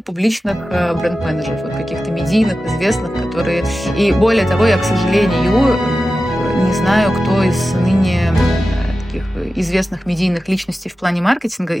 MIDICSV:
0, 0, Header, 1, 12, 480
1, 0, Start_track
1, 0, Key_signature, 4, "major"
1, 0, Tempo, 482703
1, 488, Time_signature, 4, 2, 24, 8
1, 5767, Tempo, 513699
1, 11134, End_track
2, 0, Start_track
2, 0, Title_t, "Violin section"
2, 0, Program_c, 0, 48
2, 477, Note_on_c, 0, 80, 36
2, 556, Note_off_c, 0, 80, 0
2, 708, Note_on_c, 0, 80, 35
2, 787, Note_off_c, 0, 80, 0
2, 960, Note_on_c, 0, 80, 35
2, 1039, Note_off_c, 0, 80, 0
2, 1200, Note_on_c, 0, 80, 32
2, 1279, Note_off_c, 0, 80, 0
2, 1440, Note_on_c, 0, 80, 34
2, 1520, Note_off_c, 0, 80, 0
2, 1714, Note_on_c, 0, 80, 36
2, 1793, Note_off_c, 0, 80, 0
2, 1940, Note_on_c, 0, 80, 37
2, 2020, Note_off_c, 0, 80, 0
2, 2177, Note_on_c, 0, 80, 34
2, 2256, Note_off_c, 0, 80, 0
2, 2414, Note_on_c, 0, 83, 44
2, 2493, Note_off_c, 0, 83, 0
2, 2655, Note_on_c, 0, 83, 40
2, 2735, Note_off_c, 0, 83, 0
2, 2879, Note_on_c, 0, 83, 39
2, 2959, Note_off_c, 0, 83, 0
2, 3133, Note_on_c, 0, 83, 43
2, 3213, Note_off_c, 0, 83, 0
2, 3372, Note_on_c, 0, 80, 47
2, 3451, Note_off_c, 0, 80, 0
2, 3612, Note_on_c, 0, 80, 47
2, 3691, Note_off_c, 0, 80, 0
2, 3851, Note_on_c, 0, 80, 50
2, 3930, Note_off_c, 0, 80, 0
2, 4081, Note_on_c, 0, 80, 51
2, 4160, Note_off_c, 0, 80, 0
2, 4321, Note_on_c, 0, 81, 66
2, 5238, Note_off_c, 0, 81, 0
2, 5275, Note_on_c, 0, 83, 67
2, 6214, Note_off_c, 0, 83, 0
2, 6217, Note_on_c, 0, 80, 61
2, 7953, Note_off_c, 0, 80, 0
2, 8169, Note_on_c, 0, 80, 76
2, 8434, Note_off_c, 0, 80, 0
2, 11134, End_track
3, 0, Start_track
3, 0, Title_t, "Violin section"
3, 0, Program_c, 1, 48
3, 495, Note_on_c, 1, 76, 37
3, 575, Note_off_c, 1, 76, 0
3, 730, Note_on_c, 1, 76, 34
3, 810, Note_off_c, 1, 76, 0
3, 984, Note_on_c, 1, 76, 34
3, 1063, Note_off_c, 1, 76, 0
3, 1206, Note_on_c, 1, 76, 34
3, 1285, Note_off_c, 1, 76, 0
3, 1444, Note_on_c, 1, 76, 37
3, 1524, Note_off_c, 1, 76, 0
3, 1688, Note_on_c, 1, 76, 34
3, 1768, Note_off_c, 1, 76, 0
3, 1921, Note_on_c, 1, 76, 39
3, 2001, Note_off_c, 1, 76, 0
3, 2175, Note_on_c, 1, 76, 35
3, 2255, Note_off_c, 1, 76, 0
3, 2407, Note_on_c, 1, 78, 42
3, 2486, Note_off_c, 1, 78, 0
3, 2644, Note_on_c, 1, 78, 40
3, 2723, Note_off_c, 1, 78, 0
3, 2882, Note_on_c, 1, 78, 38
3, 2961, Note_off_c, 1, 78, 0
3, 3123, Note_on_c, 1, 78, 43
3, 3203, Note_off_c, 1, 78, 0
3, 3358, Note_on_c, 1, 76, 44
3, 3437, Note_off_c, 1, 76, 0
3, 3587, Note_on_c, 1, 76, 46
3, 3666, Note_off_c, 1, 76, 0
3, 3839, Note_on_c, 1, 76, 49
3, 3919, Note_off_c, 1, 76, 0
3, 4080, Note_on_c, 1, 76, 50
3, 4160, Note_off_c, 1, 76, 0
3, 4303, Note_on_c, 1, 78, 64
3, 5229, Note_off_c, 1, 78, 0
3, 5265, Note_on_c, 1, 78, 61
3, 6209, Note_off_c, 1, 78, 0
3, 6226, Note_on_c, 1, 76, 54
3, 6658, Note_off_c, 1, 76, 0
3, 6706, Note_on_c, 1, 71, 59
3, 7389, Note_off_c, 1, 71, 0
3, 7411, Note_on_c, 1, 75, 54
3, 7664, Note_off_c, 1, 75, 0
3, 7665, Note_on_c, 1, 76, 48
3, 8159, Note_off_c, 1, 76, 0
3, 8172, Note_on_c, 1, 76, 73
3, 8435, Note_off_c, 1, 76, 0
3, 11134, End_track
4, 0, Start_track
4, 0, Title_t, "Trumpet"
4, 0, Program_c, 2, 56
4, 493, Note_on_c, 2, 76, 38
4, 2375, Note_off_c, 2, 76, 0
4, 2416, Note_on_c, 2, 71, 40
4, 3373, Note_on_c, 2, 73, 51
4, 3388, Note_off_c, 2, 71, 0
4, 5268, Note_on_c, 2, 71, 71
4, 5283, Note_off_c, 2, 73, 0
4, 7914, Note_off_c, 2, 71, 0
4, 8160, Note_on_c, 2, 71, 74
4, 8362, Note_off_c, 2, 71, 0
4, 11134, End_track
5, 0, Start_track
5, 0, Title_t, "Clarinet"
5, 0, Program_c, 3, 71
5, 472, Note_on_c, 3, 68, 54
5, 1161, Note_off_c, 3, 68, 0
5, 1203, Note_on_c, 3, 71, 53
5, 1442, Note_on_c, 3, 73, 57
5, 1457, Note_off_c, 3, 71, 0
5, 1918, Note_on_c, 3, 75, 60
5, 1933, Note_off_c, 3, 73, 0
5, 2078, Note_off_c, 3, 75, 0
5, 2084, Note_on_c, 3, 73, 54
5, 2232, Note_off_c, 3, 73, 0
5, 2238, Note_on_c, 3, 71, 57
5, 2386, Note_off_c, 3, 71, 0
5, 2392, Note_on_c, 3, 71, 62
5, 2871, Note_on_c, 3, 69, 61
5, 2886, Note_off_c, 3, 71, 0
5, 3031, Note_off_c, 3, 69, 0
5, 3037, Note_on_c, 3, 68, 61
5, 3200, Note_off_c, 3, 68, 0
5, 3212, Note_on_c, 3, 66, 60
5, 3361, Note_on_c, 3, 64, 64
5, 3376, Note_off_c, 3, 66, 0
5, 4078, Note_off_c, 3, 64, 0
5, 4320, Note_on_c, 3, 69, 89
5, 4998, Note_off_c, 3, 69, 0
5, 5035, Note_on_c, 3, 73, 94
5, 5256, Note_off_c, 3, 73, 0
5, 5262, Note_on_c, 3, 75, 102
5, 5626, Note_off_c, 3, 75, 0
5, 5634, Note_on_c, 3, 71, 79
5, 5749, Note_off_c, 3, 71, 0
5, 5755, Note_on_c, 3, 68, 93
5, 6099, Note_on_c, 3, 66, 58
5, 6113, Note_off_c, 3, 68, 0
5, 6210, Note_off_c, 3, 66, 0
5, 6215, Note_on_c, 3, 64, 76
5, 7875, Note_off_c, 3, 64, 0
5, 8163, Note_on_c, 3, 64, 89
5, 8364, Note_off_c, 3, 64, 0
5, 11134, End_track
6, 0, Start_track
6, 0, Title_t, "French horn section"
6, 0, Program_c, 4, 60
6, 489, Note_on_c, 4, 56, 38
6, 494, Note_on_c, 4, 68, 38
6, 2373, Note_off_c, 4, 56, 0
6, 2375, Note_off_c, 4, 68, 0
6, 2411, Note_on_c, 4, 59, 44
6, 2416, Note_on_c, 4, 66, 43
6, 3361, Note_on_c, 4, 68, 49
6, 3367, Note_on_c, 4, 56, 51
6, 3370, Note_off_c, 4, 59, 0
6, 3372, Note_off_c, 4, 66, 0
6, 4317, Note_off_c, 4, 68, 0
6, 4321, Note_off_c, 4, 56, 0
6, 4322, Note_on_c, 4, 66, 61
6, 4331, Note_on_c, 4, 57, 61
6, 5264, Note_off_c, 4, 57, 0
6, 5280, Note_on_c, 4, 59, 66
6, 6198, Note_off_c, 4, 66, 0
6, 6223, Note_on_c, 4, 64, 56
6, 7882, Note_off_c, 4, 59, 0
6, 7913, Note_off_c, 4, 64, 0
6, 8162, Note_on_c, 4, 64, 68
6, 8166, Note_on_c, 4, 59, 70
6, 8363, Note_off_c, 4, 64, 0
6, 8365, Note_off_c, 4, 59, 0
6, 11134, End_track
7, 0, Start_track
7, 0, Title_t, "Viola section"
7, 0, Program_c, 5, 48
7, 489, Note_on_c, 5, 59, 36
7, 568, Note_off_c, 5, 59, 0
7, 728, Note_on_c, 5, 59, 31
7, 808, Note_off_c, 5, 59, 0
7, 964, Note_on_c, 5, 59, 34
7, 1044, Note_off_c, 5, 59, 0
7, 1198, Note_on_c, 5, 59, 33
7, 1277, Note_off_c, 5, 59, 0
7, 1429, Note_on_c, 5, 61, 37
7, 1509, Note_off_c, 5, 61, 0
7, 1673, Note_on_c, 5, 61, 31
7, 1753, Note_off_c, 5, 61, 0
7, 1916, Note_on_c, 5, 61, 34
7, 1996, Note_off_c, 5, 61, 0
7, 2155, Note_on_c, 5, 61, 32
7, 2235, Note_off_c, 5, 61, 0
7, 2406, Note_on_c, 5, 63, 43
7, 2486, Note_off_c, 5, 63, 0
7, 2645, Note_on_c, 5, 63, 39
7, 2725, Note_off_c, 5, 63, 0
7, 2881, Note_on_c, 5, 63, 38
7, 2961, Note_off_c, 5, 63, 0
7, 3123, Note_on_c, 5, 63, 43
7, 3203, Note_off_c, 5, 63, 0
7, 3361, Note_on_c, 5, 61, 44
7, 3441, Note_off_c, 5, 61, 0
7, 3596, Note_on_c, 5, 61, 42
7, 3676, Note_off_c, 5, 61, 0
7, 3838, Note_on_c, 5, 61, 51
7, 3917, Note_off_c, 5, 61, 0
7, 4067, Note_on_c, 5, 61, 46
7, 4146, Note_off_c, 5, 61, 0
7, 4296, Note_on_c, 5, 61, 67
7, 5226, Note_off_c, 5, 61, 0
7, 5254, Note_on_c, 5, 59, 69
7, 6212, Note_off_c, 5, 59, 0
7, 6223, Note_on_c, 5, 59, 59
7, 7921, Note_off_c, 5, 59, 0
7, 8160, Note_on_c, 5, 59, 76
7, 8429, Note_off_c, 5, 59, 0
7, 11134, End_track
8, 0, Start_track
8, 0, Title_t, "Trombone section"
8, 0, Program_c, 6, 61
8, 482, Note_on_c, 6, 52, 42
8, 485, Note_on_c, 6, 47, 38
8, 1407, Note_off_c, 6, 47, 0
8, 1465, Note_on_c, 6, 49, 40
8, 2369, Note_off_c, 6, 52, 0
8, 2421, Note_off_c, 6, 49, 0
8, 2421, Note_on_c, 6, 51, 43
8, 2425, Note_on_c, 6, 54, 44
8, 3375, Note_off_c, 6, 51, 0
8, 3376, Note_off_c, 6, 54, 0
8, 3378, Note_on_c, 6, 49, 55
8, 3378, Note_on_c, 6, 52, 57
8, 4305, Note_on_c, 6, 54, 67
8, 4326, Note_off_c, 6, 52, 0
8, 5244, Note_off_c, 6, 49, 0
8, 5266, Note_on_c, 6, 47, 73
8, 6226, Note_off_c, 6, 54, 0
8, 6233, Note_on_c, 6, 56, 61
8, 7884, Note_off_c, 6, 56, 0
8, 7913, Note_off_c, 6, 47, 0
8, 8158, Note_on_c, 6, 47, 75
8, 8162, Note_on_c, 6, 56, 77
8, 8360, Note_off_c, 6, 47, 0
8, 8363, Note_off_c, 6, 56, 0
8, 11134, End_track
9, 0, Start_track
9, 0, Title_t, "Cello section"
9, 0, Program_c, 7, 48
9, 495, Note_on_c, 7, 40, 39
9, 574, Note_off_c, 7, 40, 0
9, 730, Note_on_c, 7, 40, 36
9, 810, Note_off_c, 7, 40, 0
9, 972, Note_on_c, 7, 40, 41
9, 1051, Note_off_c, 7, 40, 0
9, 1210, Note_on_c, 7, 40, 38
9, 1289, Note_off_c, 7, 40, 0
9, 1447, Note_on_c, 7, 49, 41
9, 1526, Note_off_c, 7, 49, 0
9, 1682, Note_on_c, 7, 49, 37
9, 1761, Note_off_c, 7, 49, 0
9, 1926, Note_on_c, 7, 49, 42
9, 2006, Note_off_c, 7, 49, 0
9, 2158, Note_on_c, 7, 49, 40
9, 2238, Note_off_c, 7, 49, 0
9, 2402, Note_on_c, 7, 47, 44
9, 2482, Note_off_c, 7, 47, 0
9, 2648, Note_on_c, 7, 47, 42
9, 2728, Note_off_c, 7, 47, 0
9, 2882, Note_on_c, 7, 47, 47
9, 2961, Note_off_c, 7, 47, 0
9, 3125, Note_on_c, 7, 47, 47
9, 3204, Note_off_c, 7, 47, 0
9, 3360, Note_on_c, 7, 49, 52
9, 3439, Note_off_c, 7, 49, 0
9, 3600, Note_on_c, 7, 49, 51
9, 3680, Note_off_c, 7, 49, 0
9, 3837, Note_on_c, 7, 49, 62
9, 3917, Note_off_c, 7, 49, 0
9, 4077, Note_on_c, 7, 49, 55
9, 4156, Note_off_c, 7, 49, 0
9, 4316, Note_on_c, 7, 42, 60
9, 4763, Note_off_c, 7, 42, 0
9, 4801, Note_on_c, 7, 45, 63
9, 5268, Note_on_c, 7, 47, 60
9, 5269, Note_off_c, 7, 45, 0
9, 5758, Note_on_c, 7, 39, 66
9, 5759, Note_off_c, 7, 47, 0
9, 6222, Note_off_c, 7, 39, 0
9, 6231, Note_on_c, 7, 40, 55
9, 7925, Note_off_c, 7, 40, 0
9, 8166, Note_on_c, 7, 40, 77
9, 8432, Note_off_c, 7, 40, 0
9, 11134, End_track
10, 0, Start_track
10, 0, Title_t, "Timpani"
10, 0, Program_c, 8, 47
10, 6229, Note_on_c, 8, 40, 30
10, 6291, Note_off_c, 8, 40, 0
10, 6383, Note_on_c, 8, 40, 30
10, 6448, Note_off_c, 8, 40, 0
10, 6460, Note_on_c, 8, 40, 32
10, 6524, Note_off_c, 8, 40, 0
10, 6535, Note_on_c, 8, 40, 36
10, 6591, Note_off_c, 8, 40, 0
10, 6602, Note_on_c, 8, 40, 35
10, 6671, Note_off_c, 8, 40, 0
10, 6684, Note_on_c, 8, 40, 40
10, 6741, Note_off_c, 8, 40, 0
10, 6753, Note_on_c, 8, 40, 41
10, 6820, Note_off_c, 8, 40, 0
10, 6831, Note_on_c, 8, 40, 42
10, 6896, Note_off_c, 8, 40, 0
10, 6908, Note_on_c, 8, 40, 42
10, 6966, Note_off_c, 8, 40, 0
10, 6977, Note_on_c, 8, 40, 44
10, 7043, Note_off_c, 8, 40, 0
10, 7054, Note_on_c, 8, 40, 45
10, 7110, Note_off_c, 8, 40, 0
10, 7121, Note_on_c, 8, 40, 53
10, 7180, Note_off_c, 8, 40, 0
10, 7191, Note_on_c, 8, 40, 48
10, 7262, Note_off_c, 8, 40, 0
10, 7273, Note_on_c, 8, 40, 52
10, 7333, Note_off_c, 8, 40, 0
10, 7344, Note_on_c, 8, 40, 55
10, 7414, Note_off_c, 8, 40, 0
10, 7428, Note_on_c, 8, 40, 58
10, 7494, Note_off_c, 8, 40, 0
10, 7505, Note_on_c, 8, 40, 59
10, 7566, Note_off_c, 8, 40, 0
10, 7578, Note_on_c, 8, 40, 68
10, 7636, Note_off_c, 8, 40, 0
10, 7647, Note_on_c, 8, 40, 73
10, 7715, Note_off_c, 8, 40, 0
10, 7726, Note_on_c, 8, 40, 70
10, 7782, Note_off_c, 8, 40, 0
10, 7793, Note_on_c, 8, 40, 77
10, 7860, Note_off_c, 8, 40, 0
10, 7872, Note_on_c, 8, 40, 76
10, 7939, Note_off_c, 8, 40, 0
10, 7950, Note_on_c, 8, 40, 87
10, 8017, Note_off_c, 8, 40, 0
10, 8029, Note_on_c, 8, 40, 93
10, 8098, Note_off_c, 8, 40, 0
10, 8167, Note_on_c, 8, 40, 94
10, 8388, Note_off_c, 8, 40, 0
10, 11134, End_track
11, 0, Start_track
11, 0, Title_t, "Double bass section"
11, 0, Program_c, 10, 48
11, 477, Note_on_c, 10, 28, 40
11, 557, Note_off_c, 10, 28, 0
11, 718, Note_on_c, 10, 28, 39
11, 797, Note_off_c, 10, 28, 0
11, 955, Note_on_c, 10, 28, 35
11, 1034, Note_off_c, 10, 28, 0
11, 1195, Note_on_c, 10, 28, 39
11, 1275, Note_off_c, 10, 28, 0
11, 1440, Note_on_c, 10, 37, 40
11, 1520, Note_off_c, 10, 37, 0
11, 1687, Note_on_c, 10, 37, 40
11, 1767, Note_off_c, 10, 37, 0
11, 1934, Note_on_c, 10, 37, 44
11, 2014, Note_off_c, 10, 37, 0
11, 2184, Note_on_c, 10, 37, 40
11, 2263, Note_off_c, 10, 37, 0
11, 2408, Note_on_c, 10, 35, 49
11, 2488, Note_off_c, 10, 35, 0
11, 2659, Note_on_c, 10, 35, 43
11, 2738, Note_off_c, 10, 35, 0
11, 2899, Note_on_c, 10, 35, 44
11, 2979, Note_off_c, 10, 35, 0
11, 3139, Note_on_c, 10, 35, 45
11, 3219, Note_off_c, 10, 35, 0
11, 3372, Note_on_c, 10, 37, 49
11, 3451, Note_off_c, 10, 37, 0
11, 3607, Note_on_c, 10, 37, 55
11, 3687, Note_off_c, 10, 37, 0
11, 3843, Note_on_c, 10, 37, 59
11, 3922, Note_off_c, 10, 37, 0
11, 4074, Note_on_c, 10, 37, 59
11, 4154, Note_off_c, 10, 37, 0
11, 4305, Note_on_c, 10, 30, 64
11, 4757, Note_off_c, 10, 30, 0
11, 4787, Note_on_c, 10, 33, 63
11, 5263, Note_off_c, 10, 33, 0
11, 5266, Note_on_c, 10, 35, 72
11, 5754, Note_on_c, 10, 39, 59
11, 5758, Note_off_c, 10, 35, 0
11, 6220, Note_off_c, 10, 39, 0
11, 6226, Note_on_c, 10, 28, 61
11, 7923, Note_off_c, 10, 28, 0
11, 8155, Note_on_c, 10, 28, 82
11, 8427, Note_off_c, 10, 28, 0
11, 11134, End_track
12, 0, Start_track
12, 0, Title_t, "Drums"
12, 8175, Note_on_c, 9, 35, 65
12, 8175, Note_on_c, 9, 49, 61
12, 8268, Note_off_c, 9, 35, 0
12, 8268, Note_off_c, 9, 49, 0
12, 11134, End_track
0, 0, End_of_file